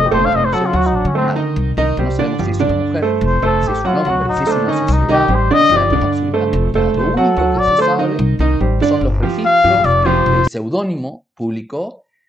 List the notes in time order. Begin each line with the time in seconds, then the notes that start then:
Already playing: F1
0.06 G4
0.11 F1 A3 A4 C5
0.25 F5
0.32 F1 D#5
0.45 C5
0.53 F#3 F#4 A4 F#5
0.66 F4
0.73 D2 F#3 F#4 F#5
0.86 D#4
0.94 A1 D4
1.05 D3 C#4
1.15 A3 C4 A4 C5
1.35 D#3 D#4 D#5
1.56 C2
1.77 C2 D#3 D#4 D#5
1.97 C2 G3 G4 C5
2.19 D3 D4 D5
2.39 G1 F3 F4 G4
2.59 D2 D3 D4 D5
2.69 G2
3.02 A3 A4 C5
3.21 F1
3.27 C5
3.42 F1 A3 A4 C5
3.46 A4
3.63 A1
3.68 G4
3.85 F#3 F4 F#4 F#5
4.05 D2 F#3 F#4 F#5
4.10 F#4
4.26 A1 D#4
4.37 D3
4.47 A3 A4 C5
4.51 D4
4.68 D#3 C#4 D#4 D#5
4.88 C2
4.93 D#4
5.09 C2 D#3 D#4 G4 D#5
5.28 A1 G3 G4 C5
5.35 C5
5.51 D3 D4 D5 D#5
5.70 G1 F3 F4 G4
5.76 D5
5.90 D2 D3 D4 D5
6.01 G2
6.34 A3 A4 C5
6.53 F1
6.74 F1 A3 A4 C5
6.94 F1
6.99 C5
7.17 F#3 F#4 A4 F#5
7.37 D2 F#3 F#4 F#5
7.57 A1 D5
7.68 D3
7.78 A3 A4 C5
7.99 D#3 D#4 D#5
8.19 C2
8.39 C2 D#3 D#4 D#5
8.61 A1 G3 G4 C5
8.80 G1 D3 D4 D5
9.01 G1
9.23 F3 F4 G4
9.45 F5
9.64 G2 F3 F4 G4
9.74 G1
9.84 F1 D5
10.06 F3 F4 G4 C5
10.26 F1